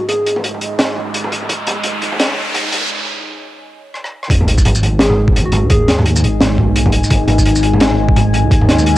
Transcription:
0.00 2.90 G#3 medium
0.00 2.90 D#4 medium
0.00 2.43 D#5 medium
0.00 2.90 G#5 medium
0.00 riser medium
0.09 0.37 G#4 medium
0.09 closed hi-hat medium
0.09 mid tom soft
0.26 closed hi-hat medium
0.36 mid tom medium
0.44 closed hi-hat medium
0.54 mid tom soft
0.61 closed hi-hat medium
0.79 snare loud
0.79 closed hi-hat medium
0.79 mid tom medium
0.96 mid tom medium
1.14 closed hi-hat medium
1.24 mid tom medium
1.32 closed hi-hat medium
1.42 mid tom soft
1.49 kick loud
1.49 closed hi-hat medium
1.67 closed hi-hat medium
1.67 mid tom medium
1.83 closed hi-hat medium
1.83 mid tom soft
2.02 closed hi-hat medium
2.12 mid tom medium
2.19 snare loud
2.19 closed hi-hat medium
2.30 mid tom medium
2.54 closed hi-hat medium
2.54 mid tom medium
2.72 closed hi-hat medium
2.72 mid tom medium
3.94 cross-stick medium
4.04 cross-stick medium
4.23 cross-stick medium
4.30 5.64 G#1 loud
4.30 8.98 G#3 medium
4.30 kick loud
4.30 closed hi-hat medium
4.30 sub drop medium
4.35 8.98 D#4 medium
4.41 mid tom medium
4.48 closed hi-hat medium
4.58 kick medium
4.58 shaker medium
4.65 closed hi-hat medium
4.65 mid tom medium
4.72 8.98 D#5 medium
4.72 shaker medium
4.83 closed hi-hat medium
4.83 mid tom medium
4.99 5.22 G#4 medium
4.99 snare loud
4.99 closed hi-hat loud
5.10 mid tom medium
5.19 8.98 G#5 medium
5.28 kick loud
5.28 mid tom soft
5.29 mid tom soft
5.33 mid tom soft
5.35 closed hi-hat medium
5.35 mid tom soft
5.38 mid tom soft
5.41 mid tom soft
5.46 5.66 F#4 loud
5.52 closed hi-hat medium
5.52 mid tom medium
5.63 6.24 D#2 medium
5.70 5.98 G#4 medium
5.70 kick loud
5.70 closed hi-hat medium
5.70 mid tom medium
5.88 snare medium
5.88 closed hi-hat medium
5.99 mid tom medium
6.06 closed hi-hat medium
6.16 mid tom medium
6.16 shaker medium
6.23 6.57 G#1 medium
6.23 closed hi-hat medium
6.41 snare loud
6.41 closed hi-hat medium
6.41 mid tom medium
6.58 7.02 B1 medium
6.58 kick medium
6.58 mid tom medium
6.76 closed hi-hat medium
6.86 kick loud
6.86 mid tom medium
6.92 closed hi-hat medium
7.04 shaker medium
7.10 8.45 G#1 loud
7.10 kick loud
7.10 closed hi-hat medium
7.10 mid tom soft
7.28 closed hi-hat medium
7.28 mid tom medium
7.38 kick medium
7.38 shaker medium
7.46 closed hi-hat medium
7.46 mid tom medium
7.56 shaker medium
7.63 closed hi-hat medium
7.74 mid tom medium
7.80 snare loud
7.80 closed hi-hat loud
7.91 mid tom medium
8.09 kick loud
8.16 closed hi-hat medium
8.16 mid tom medium
8.33 closed hi-hat medium
8.33 mid tom soft
8.44 8.98 D#2 medium
8.51 kick loud
8.51 closed hi-hat medium
8.61 mid tom medium
8.69 snare medium
8.69 closed hi-hat medium
8.78 mid tom soft
8.78 shaker medium
8.86 closed hi-hat medium

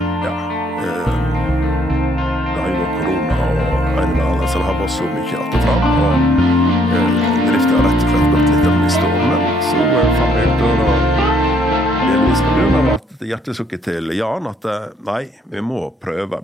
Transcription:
0.00 1.02 F2 medium
0.00 1.06 F3 medium
0.00 0.50 A3 soft
0.00 0.21 D4 soft
0.00 1.02 D4 medium
0.00 2.18 F4 medium
0.00 1.02 F5 medium
0.00 1.02 A5 medium
0.00 1.02 A#5 medium
0.22 0.77 D4 medium
0.50 1.62 A3 medium
0.78 1.12 D4 medium
1.05 1.46 A#1 medium
1.05 3.29 D#3 medium
1.05 5.50 D#4 medium
1.05 5.50 C5 medium
1.05 5.50 F5 medium
1.05 5.50 A5 medium
1.35 1.88 C4 soft
1.49 1.88 C2 medium
1.62 2.74 A3 medium
1.90 3.26 C2 medium
1.90 2.45 C4 soft
2.18 4.42 F4 medium
2.46 3.01 C4 medium
2.74 3.86 A3 soft
3.03 3.58 C4 medium
3.30 3.70 A#1 medium
3.30 5.54 D#3 medium
3.59 4.13 C4 soft
3.72 4.12 C2 medium
3.86 4.98 A3 medium
4.14 4.94 C2 medium
4.14 4.68 C4 soft
4.42 6.38 F4 medium
4.70 5.25 C4 medium
4.98 6.10 A3 soft
5.26 5.60 C4 soft
5.53 5.95 A#1 medium
5.53 6.38 A#2 medium
5.53 6.65 F3 medium
5.53 7.78 F3 medium
5.53 6.42 A3 loud
5.53 9.99 D4 medium
5.53 6.39 D4 medium
5.53 6.37 F4 medium
5.53 12.23 F5 medium
5.53 12.96 A5 medium
5.53 9.99 A#5 medium
5.82 6.94 D4 medium
5.82 6.13 D4 medium
5.82 7.21 C6 medium
5.97 6.36 D2 medium
6.10 7.22 A3 medium
6.10 6.69 C4 medium
6.37 7.75 F2 medium
6.37 6.67 D4 soft
6.37 6.66 F4 medium
6.37 7.50 F4 medium
6.42 6.68 A3 soft
6.66 7.21 F3 medium
6.66 7.55 A#3 loud
6.66 7.24 D4 medium
6.70 7.26 F4 medium
6.94 7.08 C4 medium
7.08 8.06 D4 soft
7.22 7.78 F3 medium
7.22 8.35 A3 medium
7.22 7.79 A3 medium
7.22 7.80 D4 medium
7.27 7.83 F4 medium
7.50 7.81 C4 medium
7.50 8.63 F4 medium
7.76 8.19 A#1 loud
7.76 8.90 A#2 medium
7.76 10.03 F3 medium
7.76 8.89 F3 medium
7.80 8.91 A3 medium
7.80 8.35 D4 medium
7.80 8.92 D4 medium
7.80 8.93 F4 medium
8.07 9.18 D4 medium
8.07 9.46 C6 medium
8.21 8.61 D2 loud
8.35 8.91 A3 medium
8.35 8.93 D4 loud
8.63 9.99 F2 medium
8.63 9.75 F4 medium
8.90 9.45 F3 medium
8.90 9.46 A3 medium
8.90 9.48 A3 medium
8.90 9.47 D4 medium
8.94 9.49 F4 medium
8.94 9.79 F4 loud
9.19 10.09 D4 medium
9.45 10.03 F3 medium
9.45 10.03 A3 medium
9.45 10.59 A3 medium
9.45 10.04 D4 medium
9.50 10.05 F4 medium
9.75 10.06 D#4 loud
9.75 10.87 F4 medium
10.02 10.43 A#1 loud
10.02 10.87 A#2 medium
10.02 10.87 D#3 medium
10.02 12.26 D#3 medium
10.02 10.89 A3 medium
10.02 10.87 C4 medium
10.02 12.96 D#4 medium
10.02 10.85 F4 loud
10.02 12.96 C5 medium
10.07 10.62 F4 loud
10.31 11.43 C4 medium
10.45 10.85 C2 medium
10.59 11.15 A3 medium
10.59 11.19 F4 loud
10.85 12.23 C2 medium
10.85 11.16 C4 soft
10.85 11.14 F4 medium
10.85 11.99 F4 medium
10.90 11.15 A3 soft
11.14 11.69 D#3 medium
11.14 11.71 A3 medium
11.14 11.72 A3 medium
11.14 11.72 C4 medium
11.18 11.73 F4 medium
11.18 12.03 A4 loud
11.44 12.53 C4 medium
11.70 12.27 D#3 medium
11.70 12.83 A3 medium
11.70 12.28 A3 medium
11.70 12.28 C4 medium
11.74 12.31 F4 medium
11.99 12.29 C4 medium
11.99 12.96 F4 medium
11.99 12.96 A5 medium
12.18 12.96 C6 medium
12.25 12.67 A#1 loud
12.25 12.96 A#2 medium
12.25 12.96 D#3 medium
12.25 12.96 D#5 medium
12.29 12.96 A3 medium
12.29 12.96 C4 loud
12.29 12.58 D4 loud
12.29 12.96 F4 medium
12.55 12.96 C4 medium
12.55 12.86 C4 medium
12.69 12.96 C2 medium
12.83 12.96 A3 medium
12.83 12.96 D#4 loud

